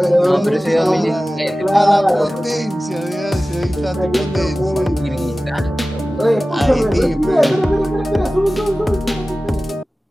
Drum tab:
CC |------------------------------------------------------------------------------------------------|------------------------------------------------------------------------------------------------|x-----------------------------------------------------------------------------------------------|------------------------------------------------------------------------------------------------|
HH |x-----------x-----------x-----------x-----------x-----------------------x-----------x-----------|x-----------------------x-----------x---x---x---x-----------x-----------x--x--x--x--x-----------|x-----------x-----------x-----------x-----------x-----------------------x-----------x-----------|x-----------o-----------x-----------x-----------x-----------x-----------x-----------x-----------|
SD |------------------------------------------------------------------------------------------------|------------------------------------------------------------------------------------------------|------------------------------------------------o-----------------------------------------------|------------------------------------------------o-----------------------------------------------|
BD |------------------------------------------------------------------------------------------------|------------------------------------------------------------------------------------------------|o-----------------o-----------------------------------------o-----------------------------o-----|------------------------------------o-----------------------------------------------------------|

CC |------------------------------------------------------------------------------------------------|------------------------------------------------------------------------------------------------|
HH |x-----------x-----------x-----------x-----------x-----------------------x-----------x-----------|x-----------o-----------x-----------x---x---x---x-----------x-----------x--x--x--x--x-----------|
SD |------------------------------------------------o-----------------------------------------------|------------------o-----------------------------o-----------------------------------------------|
BD |o-----------------o-----------------------------------------o-----------------------------o-----|------------------------------------o-----------------------------------o-----------------------|